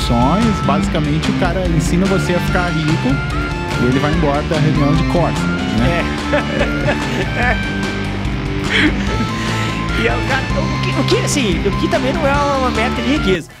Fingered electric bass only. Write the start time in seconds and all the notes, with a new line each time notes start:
0.02 D2
0.22 F2
0.44 D2
0.65 G2
0.83 D2
1.26 C2
1.45 D2
1.65 F2
1.86 D2
2.28 G2
2.48 D2
2.69 muted fingered electric bass stroke
2.90 C2
3.10 D2
3.31 D2
3.51 F2
3.74 D2
3.94 G2
4.13 D2
4.55 C2
4.75 C3
5.15 D2
5.37 F2
5.58 C2
5.78 D2
5.98 D2
6.18 D2
6.39 D2
6.60 D3
6.81 D2
7.01 C3
7.23 A1
7.42 G1
7.64 G1
7.83 G1
8.04 G1
8.25 C2
8.46 G1
8.66 G1
8.87 E1
9.07 A1
9.27 A1
9.48 A1
9.68 A1
9.89 A2
10.09 A1
10.30 B1
10.50 C2
10.70 C2
10.91 C2
11.11 C2
11.32 C2
11.52 E2
11.73 C2
11.94 C2
12.14 C#2
12.34 D2
12.55 D2
12.75 D2
12.96 D2
13.17 D3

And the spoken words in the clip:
sonhos. Basicamente, o cara ensina você a ficar rico e ele uhum. vai embora da reunião de Corsa, né? É. é. é. E é o cara. O que, o que, assim, o que também não é uma métrica de riqueza,